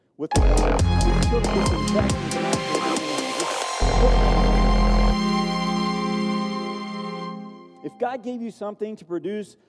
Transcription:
0.36 wobble bass F1, string section F3 G#3 C4 G#4, ambient pad F4, violin section G#4 G#5, kick, closed hi-hat, riser
0.45 ambient pad G#3
0.57 closed hi-hat
0.79 detuned saw bass F2, violin section G#4 G#5, kick, closed hi-hat
1.01 detuned saw bass F1, closed hi-hat
1.14 ambient pad G5
1.23 kick, closed hi-hat
1.44 wobble bass F1, violin section C5 C6, closed hi-hat
1.55 wobble bass G1
1.66 kick, closed hi-hat
1.88 closed hi-hat
1.99 detuned saw bass C2
2.09 string section E3 G3 C4 G4, ambient pad E4, violin section C5 C6, kick, closed hi-hat
2.31 closed hi-hat
2.45 ambient pad C5
2.53 violin section C5 C6, kick, closed hi-hat
2.75 wobble bass C2, closed hi-hat
2.96 detuned saw bass C2, kick, closed hi-hat
3.18 kick, closed hi-hat
3.40 wobble bass G1, kick, closed hi-hat
3.51 kick
3.62 wobble bass F1, string section F3 G#3 C4 G4, ambient pad F4, violin section C6, kick, crash, impact
3.68 ambient pad G#3
3.97 ambient pad G5

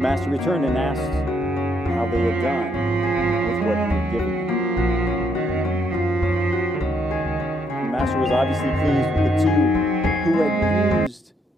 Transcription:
Already playing: cello F3, harp C#4 F4 G#4
0.09 upright bass F#2, harp F#4
0.39 cello D#3, harp A#3
0.67 upright bass C#2, harp F#4
0.98 harp C#4
1.12 upright bass C#2
1.27 cello C#3, harp F#4
1.41 upright bass F#2
1.56 harp C#4
1.85 upright bass F2, cello F3, harp F4
2.15 upright bass F2, harp C#4
2.44 harp G#4
2.73 upright bass G#1, cello F3, harp C#4
3.03 harp G#4
3.17 upright bass G#1
3.33 harp C#4
3.46 upright bass F2
3.61 cello G#3, harp G#4
3.90 upright bass D#2, cello F#3, harp C#4
4.19 upright bass D#2, harp F#4
4.48 cello F3, harp A#3
4.77 upright bass A#1, harp F#4
5.07 harp C#4
5.20 upright bass A#1
5.35 cello D#3, harp F#4
5.49 upright bass F2
5.63 cello F#3, harp C#4
5.91 upright bass F#2, cello F3, harp F4
6.22 upright bass F#2, harp C#4
6.52 harp F#4
6.75 cello D3
6.80 upright bass C#2, cello D#3, harp C#4
7.11 harp G#4
7.25 upright bass C#2
7.40 harp C#4
7.70 cello C#3, harp G#4
7.98 upright bass F#2, cello D#3, harp C4, frame drum
8.26 upright bass F#2, harp G#4, crotales F7
8.31 crotales G#7
8.59 harp C4
8.73 upright bass F#2
8.87 upright bass C3, harp F#4, frame drum
9.16 upright bass F#2, harp D#4
9.46 cello F#3, harp G#4, frame drum
9.75 upright bass F#3, harp C4
10.04 upright bass F#3, harp G#4, crotales C7, frame drum
10.33 cello G#3, harp C4
10.61 upright bass F#2, harp G#4
10.91 upright bass D#2, harp C4, frame drum

